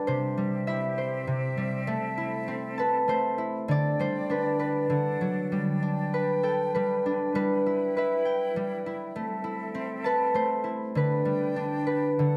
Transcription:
Already playing: G3 D4 A4 B4 G5
0.07 C3 C4 G4 C5 E5
0.37 G3
0.67 E4 E5
0.98 C5
1.27 C3
1.57 G3
1.87 A3 A4
2.18 E4
2.48 C4
2.78 B4 A5
3.08 A3 C5
3.38 E4
3.68 D3 D4 D5 G5
3.99 G3 C5
4.30 D4 B4
4.59 B4
4.89 D3 A4 F#5
5.21 F#3
5.50 G3 B4 G5
5.83 D4
6.14 B4
6.43 A4 G5
6.75 G3 B4
7.06 D4
7.35 G3 E4 B4 G5
7.66 E4
7.97 B4 E5
8.25 G5
8.56 G3
8.86 E4
9.16 A3 C4 A4 E5
9.44 E4
9.74 C4
10.04 B4 A5
10.34 A3 C5
10.64 E4
10.95 D3 D4 B4 G5
11.25 G3
11.56 D4
11.87 B4
12.18 D3 A4 F#5

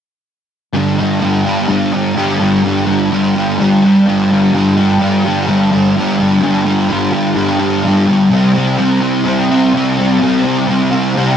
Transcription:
0.73 G2 D3 G3
0.98 D3 G3
1.20 G2 D3 G3
1.44 D3 G3
1.68 G2 D3 G3
1.93 D3 G3
2.15 G2 D3 G3
2.39 D3 G3
2.63 G2 D3 G3
2.87 D3 G3
3.11 G2 D3 G3
3.35 D3 G3
3.57 G2 D3 G3
3.82 D3 G3
4.06 G2 D3 G3
4.30 D3 G3
4.53 G2 D3 G3
4.77 D3 G3
4.99 G2 D3 G3
5.25 D3 G3
5.47 G2 D3 G3
5.71 D3 G3
5.96 G2 D3 G3
6.19 D3 G3
6.41 G2 D3 G3
6.65 G3
6.69 D3
6.89 G2 D3 G3
7.12 D3 G3
7.35 G2 D3 G3
7.59 D3 G3
7.84 G2 D3 G3
8.07 D3 G3
8.30 C3 G3 C4
8.54 G3 C4
8.78 C3 G3 C4
9.00 G3 C4
9.24 C3 G3 C4
9.48 G3 C4
9.73 C3 G3 C4
9.98 G3 C4
10.19 C3 G3 C4
10.44 G3 C4
10.67 C3 G3 C4
10.91 G3 C4
11.15 C3 G3 C4

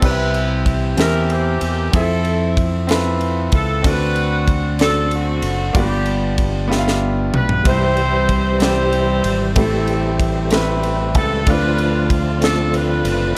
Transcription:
0.00 C2 C3 C4 E4 G4 B4 D5, kick, crash
0.05 E4 G4 B4
0.11 E5
0.34 ride
0.66 kick, ride
0.96 E2 E3 C4 E4 G4 A#4 E5, snare, ride
1.00 G4 A#4
1.30 A#3 C4 G4, ride
1.61 E2, ride
1.92 F2 F3 C4 E4 A4 E5, kick, ride
2.25 ride
2.57 kick, ride
2.87 C4 E4 F4 A4, snare, ride
2.91 B4
3.21 ride
3.52 C#2 A4, kick, ride
3.82 D2 D3 C4 D4 F#4 A4, kick, ride
3.86 F#4 B4 D5
4.16 ride
4.48 kick, ride
4.78 C4 D4 F#4 A4 D5, snare, ride
5.11 A3 C4, ride
5.15 F#4
5.42 F#1, ride
5.73 G1 G2 A#3 B3 D4 F4 G4 D5, kick, ride
5.78 B3 G4
6.06 ride
6.38 kick, ride
6.68 B3 D4 F4 G4 E5
6.72 snare
6.78 F5
6.88 snare
7.34 B1 B4, mid tom
7.49 floor tom
7.63 C2 C3 E3 G3 C4 E4 G4 C5, kick, ride
7.68 E4 G4 C5
7.97 ride
8.29 kick, ride
8.59 G3 C4 E4 G4 D5, snare, ride
8.63 G4 C5
8.93 ride
9.24 G#1, ride
9.55 A1 A2 E3 G3 A3 B3 C4 E4 G4 C5, kick, ride
9.59 C4 E4 A4
9.88 ride
10.20 kick, ride
10.50 A3 C4 E4 G4 B4, snare, ride
10.83 ride
11.15 C#2 A4, kick, ride
11.45 D2 D3 F3 A3 C4 D4 F4 B4, kick, ride
11.50 D5
11.78 ride
12.10 kick, ride
12.41 A3 C4 D4 F4 A4 D5, snare, ride
12.74 F4 B4, ride
13.05 F#1, ride

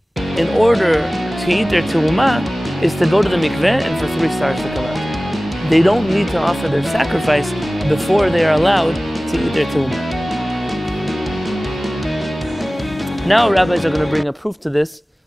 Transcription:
0.17 F#1 F#2 C#3 F#3 A#3 A#4, kick, crash
0.36 C#2 C#3 G#3 C#4 C#5, snare
0.55 F#1 F#2 C#3, crash
0.74 E2 E3 B3 E4 E5, snare
0.93 F#4 F#5, kick, crash
1.11 B1 B2 F#3 B3 F#4 F#5, snare
1.32 F4 F5, crash
1.51 G#1 G#2 D#3 G#3 D#4 D#5, snare
1.70 C#4 C#5, kick, crash
1.89 D#2 D#3 A#3 D#4, snare
2.08 F#1 F#2 C#3 F#3, kick, crash
2.27 G#1 G#2 D#3 G#3, snare
2.46 B1 B2 F#3 B3, kick, crash
2.65 F#1 F#2 C#3 F#3, snare
2.85 crash
3.04 D#2 D#3 A#3 D#4, snare
3.22 F#1 F#2 C#3 F#3 A#3 A#4, kick, crash
3.42 C#2 C#3 G#3 C#4 C#5, snare
3.61 F#1 F#2 C#3, crash
3.80 E2 E3 B3 E4 E5, snare
3.99 F#4 F#5, kick, crash
4.18 B1 B2 F#3 B3 F#4 F#5, snare
4.38 crash
4.57 G#1 G#2 D#3 G#3 D#4 D#5, snare
4.76 D#4 D#5, kick, crash
4.95 D#2 D#3 A#3 D#4 G#4 G#5, snare
5.14 F#1 F#2 C#3 F#3, kick, crash
5.33 G#1 G#2 D#3 G#3, snare
5.52 B1 B2 F#3 B3, kick, crash
5.71 F#1 F#2 C#3 F#3, snare
5.90 crash
6.09 D#2 D#3 A#3 D#4, snare
6.28 F#1 F#2 C#3 F#3 A#3 A#4, kick, crash
6.47 C#2 C#3 G#3 C#4 C#5, snare
6.66 F#1 F#2 C#3, crash
6.85 E2 E3 B3 E4 E5, snare
7.04 F#4 F#5, kick, crash
7.23 B1 B2 F#3 B3 F#4 F#5, snare
7.42 F4 F5, crash
7.62 G#1 G#2 D#3 G#3 D#4 D#5, snare
7.81 C#4 C#5, kick, crash
8.00 D#2 D#3 A#3 D#4, snare
8.19 F#1 F#2 C#3 F#3, kick, crash
8.37 G#1 G#2 D#3 G#3, snare
8.56 C#2 C#3 G#3 C#4, kick, crash
8.77 snare
8.94 D#2 D#3 A#3 D#4, kick, crash
9.15 snare
9.33 F#1 F#2 C#3 F#3 A#3 A#4, kick, crash
9.53 C#2 C#3 G#3 C#4 C#5, snare
9.72 F#1 F#2 C#3, crash
9.91 E2 E3 B3 E4 E5, snare
10.11 F#4 F#5, kick, crash
10.31 B1 B2 F#3 B3, snare
10.50 crash
10.69 G#1 G#2 D#3 G#3, snare
10.88 kick, crash
11.07 D#2 D#3 A#3 D#4, snare
11.26 F#1 F#2 C#3 F#3, kick, crash
11.45 G#1 G#2 D#3 G#3, snare
11.64 C#2 C#3 G#3 C#4, kick, crash
11.84 snare
12.03 D#2 D#3 A#3 D#4 D#5, kick, crash
12.21 D#4 D#5, snare
12.41 F#1 F#2 C#3 F#3, kick, crash
12.60 F#2 C#3 F#3 C#4 C#5, snare
12.79 C#2 F#2 C#3 F#3 D#4 D#5, kick, open hi-hat
12.98 F#1 F#2 C#3 F#3 C#4, snare
13.02 C#5
13.18 F#1 F#2 C#3 F#3, kick, open hi-hat
13.37 F#1 F#2 C#3 F#3 A#3 A#4, snare
13.56 C#2 F#2 C#3 F#3, kick, open hi-hat
13.76 F#2 C#3 F#3 C#4 C#5, snare
13.95 F#1 F#2 C#3 F#3 C#4 C#5, kick, open hi-hat
14.15 F#2 C#3 F#3 D#4 D#5, snare

